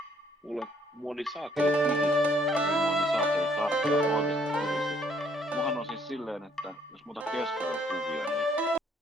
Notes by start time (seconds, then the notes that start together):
0.62 high woodblock, low woodblock
1.26 high woodblock
1.56 D3 D4 D5
1.68 D4
1.74 D4
1.85 D4
1.89 D4, low woodblock
1.95 D4
2.03 D4
2.12 D4
2.24 D4
2.48 G5
2.52 D4 E5, high woodblock
2.74 E4
3.19 D5, high woodblock, low woodblock
3.23 D4
3.68 C4 C5
3.83 D3 D4 D5
3.87 D5, high woodblock
4.00 A3 A4
4.04 A4
4.46 D4 C5
4.53 C4 C5, low woodblock
5.02 D5
5.10 E5
5.18 D5, high woodblock
5.26 E5
5.34 D5
5.42 E5
5.48 D4 D5
5.52 D5
5.89 high woodblock, low woodblock
6.58 high woodblock
7.21 C4 A4
7.26 A3 A4, low woodblock
7.57 C4 C5
7.64 D5
7.72 C4 C5
7.90 high woodblock
8.24 D4 D5
8.57 E4 E5
8.67 E4